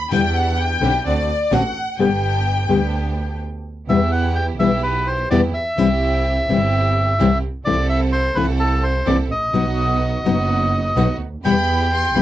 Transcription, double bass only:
Already playing: D2
0.12 E2
0.81 B1
1.05 D2
1.52 A1
1.99 G1
2.70 D2
3.88 E2
4.59 B1
5.31 E2
5.77 C2
6.48 G1
7.19 C2
7.65 C2
8.35 C2
9.06 C2
9.30 A1
9.53 B1
10.25 F#1
10.96 B1
11.20 D2
11.44 E2
12.15 B1

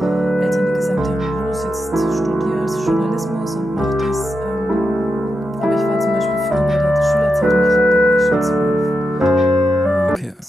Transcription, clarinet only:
0.01 B4
0.98 A4
1.93 F#4
2.88 E4
3.78 G4
4.23 A4
5.60 E5
6.51 D5
7.42 B4
8.33 A4
9.19 C5
9.85 D5

